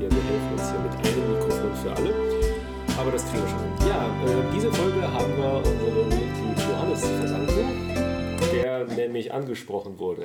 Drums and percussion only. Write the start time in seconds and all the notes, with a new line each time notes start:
0.11 kick, crash
0.58 closed hi-hat
1.04 snare, closed hi-hat
1.50 closed hi-hat
1.96 closed hi-hat
2.42 kick, closed hi-hat
2.88 snare, closed hi-hat
3.35 snare, closed hi-hat
3.58 closed hi-hat
3.80 kick, closed hi-hat
4.27 closed hi-hat
4.73 snare, closed hi-hat
5.19 closed hi-hat
5.64 kick, closed hi-hat
6.11 kick, closed hi-hat
6.34 closed hi-hat
6.57 snare, closed hi-hat
7.04 snare, closed hi-hat
7.27 closed hi-hat
7.49 kick, closed hi-hat
7.96 closed hi-hat
8.41 snare, closed hi-hat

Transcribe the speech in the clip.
Wir behelfen uns hier mit einem Mikrofon für alle. Aber das kriegen wir schon hin. Ja, äh, diese Folge haben wir unserem Mitglied Johannes zu verdanken, der nämlich angesprochen wurde.